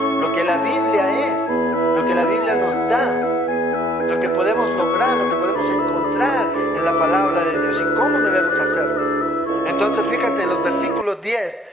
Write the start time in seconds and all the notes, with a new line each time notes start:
Already playing: A2 C#5 C#6
0.00 C#4 A4
0.21 E4 C#5 E5
0.46 A2 C#4 A4 C#5 A5
0.72 E4 C#5 E5
0.97 C#4 A4 C#5
1.21 E4 C#5 E5
1.46 E2 G#4 G#5 B5
1.50 B3
1.73 E4 B4 E5
1.96 G#4 G#5
2.01 B3
2.23 E4 B4 E5
2.47 E2 G#4 F#5 G#5
2.51 B3
2.72 E4 B4 E5
2.96 G#4 G#5
3.00 B3
3.22 E4 B4 E5
3.47 E2 B3 G#4 G#5
3.74 E4 B4 E5
4.00 B3 G#4 G#5
4.27 E4 B4 E5
4.54 E2 B3 G#4 G#5 C#6
4.80 E4 B4 E5
5.06 B3 G#4 G#5
5.31 E4 B4 E5
5.55 D2 D4 G#4 D5 B5
5.79 E4 B4 E5
6.04 D4 G#4 D5
6.29 E4 B4 E5
6.52 D2 D4 G#4 D5 D6
6.79 E4 B4 E5
7.03 D4 G#4 D5
7.28 E4 B4 E5
7.51 D2 D4 G#4 D5 F#6
7.76 E4 B4 E5
8.01 D4 G#4 D5
8.25 E4 B4 E5
8.49 D2 D4 G#4 D5
8.74 E4 B4 E5
8.97 D4 G#4 D5 E6
9.22 E4 B4 E5
9.46 C#2 E4 A4 C#5 C#6
9.70 C#4 C#5 E5
9.94 E4 A4 C#5
10.19 C#4 C#5 E5
10.41 C#2 E4 A4 C#5 B5
10.65 C#4 C#5 E5
10.89 E4 A4 C#5